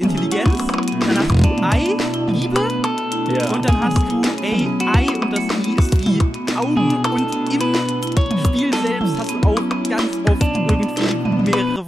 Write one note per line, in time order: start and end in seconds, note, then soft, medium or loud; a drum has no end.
0.00 1.44 F#3 loud
0.00 11.76 A3 medium
0.00 1.44 C#4 medium
0.00 0.31 G#4 loud
0.00 closed hi-hat soft
0.00 mid tom medium
0.10 closed hi-hat soft
0.18 0.29 E4 loud
0.18 2.34 E4 medium
0.18 closed hi-hat soft
0.32 1.12 F#4 medium
0.32 closed hi-hat loud
0.46 0.53 B3 medium
0.46 kick loud
0.46 closed hi-hat soft
0.46 percussion blips medium
0.48 closed hi-hat soft
0.50 closed hi-hat soft
0.53 closed hi-hat soft
0.55 closed hi-hat soft
0.57 closed hi-hat soft
0.60 closed hi-hat medium
0.60 percussion blips soft
0.69 percussion blips medium
0.74 0.85 B3 medium
0.74 closed hi-hat soft
0.74 percussion blips medium
0.78 percussion blips medium
0.83 closed hi-hat soft
0.88 0.95 B3 medium
0.88 closed hi-hat loud
0.92 closed hi-hat soft
1.02 snare loud
1.02 percussion blips medium
1.11 snare loud
1.16 1.27 E4 loud
1.16 closed hi-hat medium
1.20 snare medium
1.30 kick medium
1.30 closed hi-hat soft
1.30 percussion blips medium
1.32 kick medium
1.34 kick medium
1.37 kick medium
1.39 kick loud
1.41 3.68 B2 loud
1.41 kick loud
1.41 closed hi-hat loud
1.44 1.51 B3 medium
1.44 2.59 D4 loud
1.44 kick loud
1.58 4.58 B3 medium
1.58 closed hi-hat soft
1.58 mid tom medium
1.72 1.83 B3 medium
1.72 kick medium
1.72 closed hi-hat medium
1.72 percussion blips soft
1.86 1.94 B3 medium
1.86 closed hi-hat soft
2.00 snare loud
2.14 2.25 E4 loud
2.14 closed hi-hat soft
2.28 mid tom medium
2.41 2.50 B3 medium
2.41 3.68 D4 medium
2.41 closed hi-hat soft
2.56 2.84 B4 loud
2.56 closed hi-hat loud
2.56 percussion blips medium
2.70 2.81 B3 medium
2.70 closed hi-hat soft
2.84 2.92 B3 medium
2.84 3.68 A4 loud
2.84 closed hi-hat medium
2.84 percussion blips medium
2.98 closed hi-hat soft
3.12 3.24 E4 loud
3.12 closed hi-hat loud
3.26 closed hi-hat soft
3.31 closed hi-hat soft
3.35 closed hi-hat soft
3.40 3.48 B3 medium
3.40 closed hi-hat medium
3.43 closed hi-hat medium
3.43 closed hi-hat soft
3.47 closed hi-hat soft
3.49 closed hi-hat soft
3.63 closed hi-hat soft
3.68 5.92 F#3 medium
3.68 3.80 B3 medium
3.68 4.76 G#4 loud
3.68 kick loud
3.68 closed hi-hat medium
3.73 closed hi-hat soft
3.82 3.90 B3 medium
3.82 closed hi-hat soft
3.82 mid tom medium
3.91 closed hi-hat soft
3.96 kick medium
3.96 closed hi-hat medium
3.96 percussion blips soft
4.01 closed hi-hat soft
4.10 5.92 C#4 medium
4.10 4.22 E4 loud
4.10 closed hi-hat soft
4.24 snare loud
4.24 closed hi-hat medium
4.33 6.82 E4 medium
4.38 4.46 B3 medium
4.38 closed hi-hat soft
4.52 mid tom medium
4.59 closed hi-hat soft
4.66 4.78 B3 medium
4.80 4.88 B3 medium
4.80 5.61 F#4 medium
4.80 closed hi-hat loud
4.94 kick loud
4.94 closed hi-hat soft
5.08 5.16 B3 medium
5.08 closed hi-hat medium
5.08 percussion blips medium
5.15 closed hi-hat soft
5.22 5.30 B3 medium
5.22 percussion blips medium
5.36 5.41 A3 loud
5.36 closed hi-hat medium
5.50 snare loud
5.50 closed hi-hat soft
5.50 percussion blips medium
5.64 5.69 B3 medium
5.64 closed hi-hat medium
5.78 5.83 F#4 medium
5.78 kick loud
5.78 closed hi-hat soft
5.78 percussion blips medium
5.82 closed hi-hat soft
5.85 closed hi-hat soft
5.89 8.17 B2 medium
5.89 closed hi-hat soft
5.92 kick loud
5.92 closed hi-hat medium
5.96 closed hi-hat soft
5.99 closed hi-hat soft
6.03 closed hi-hat soft
6.06 6.18 E4 loud
6.06 closed hi-hat soft
6.06 mid tom loud
6.20 kick medium
6.20 closed hi-hat medium
6.20 percussion blips soft
6.34 6.42 B3 medium
6.34 closed hi-hat soft
6.48 snare loud
6.48 closed hi-hat medium
6.55 9.06 B3 medium
6.62 6.74 B3 medium
6.62 closed hi-hat soft
6.70 8.17 D4 medium
6.76 6.84 B3 medium
6.76 7.04 G#4 medium
6.76 mid tom medium
6.90 closed hi-hat soft
7.04 7.16 E4 loud
7.04 7.60 A4 medium
7.04 closed hi-hat medium
7.04 percussion blips medium
7.19 closed hi-hat soft
7.33 7.40 B3 medium
7.33 closed hi-hat medium
7.47 closed hi-hat soft
7.61 7.72 B3 medium
7.61 8.17 B4 loud
7.61 closed hi-hat medium
7.75 7.82 B3 medium
7.75 snare loud
7.75 closed hi-hat soft
7.89 closed hi-hat medium
8.03 8.14 E4 loud
8.03 closed hi-hat soft
8.03 cabasa medium
8.07 closed hi-hat soft
8.12 closed hi-hat soft
8.17 10.41 F#3 medium
8.17 8.73 C#5 loud
8.17 kick loud
8.17 closed hi-hat medium
8.21 closed hi-hat soft
8.26 closed hi-hat soft
8.31 8.38 B3 medium
8.31 closed hi-hat soft
8.31 mid tom loud
8.45 kick medium
8.45 closed hi-hat medium
8.45 cabasa medium
8.45 percussion blips soft
8.59 8.70 B3 medium
8.59 closed hi-hat soft
8.73 8.80 B3 medium
8.73 9.81 A4 medium
8.73 snare loud
8.73 closed hi-hat medium
8.78 10.41 C#4 medium
8.85 11.31 E4 medium
8.85 closed hi-hat soft
9.01 9.12 E4 loud
9.01 mid tom medium
9.15 closed hi-hat soft
9.17 closed hi-hat soft
9.20 closed hi-hat soft
9.22 closed hi-hat soft
9.24 closed hi-hat soft
9.27 closed hi-hat soft
9.29 9.37 B3 medium
9.29 closed hi-hat medium
9.29 cabasa medium
9.43 kick loud
9.43 closed hi-hat soft
9.57 9.68 B3 medium
9.57 closed hi-hat medium
9.57 percussion blips medium
9.71 9.79 B3 medium
9.71 closed hi-hat soft
9.71 percussion blips medium
9.85 closed hi-hat medium
9.99 10.10 E4 loud
9.99 snare loud
9.99 closed hi-hat soft
9.99 percussion blips medium
10.13 closed hi-hat medium
10.27 10.35 B3 medium
10.27 kick loud
10.27 closed hi-hat soft
10.27 percussion blips medium
10.41 11.76 B2 medium
10.41 11.57 D4 loud
10.41 kick loud
10.41 closed hi-hat medium
10.52 11.76 B3 medium
10.52 10.66 B3 medium
10.52 closed hi-hat soft
10.52 mid tom loud
10.66 10.77 B3 medium
10.66 11.76 D4 loud
10.66 kick medium
10.66 closed hi-hat medium
10.66 percussion blips soft
10.83 closed hi-hat soft
10.97 11.09 E4 loud
10.97 snare medium
10.97 closed hi-hat medium
10.99 snare medium
11.02 snare medium
11.04 snare medium
11.06 snare medium
11.09 snare loud
11.09 closed hi-hat soft
11.25 11.33 B3 medium
11.25 mid tom medium
11.32 mid tom medium
11.39 mid tom medium
11.46 closed hi-hat soft
11.46 mid tom medium
11.53 11.65 B3 medium
11.53 11.76 B4 loud
11.53 closed hi-hat medium
11.53 percussion blips medium
11.67 11.75 B3 medium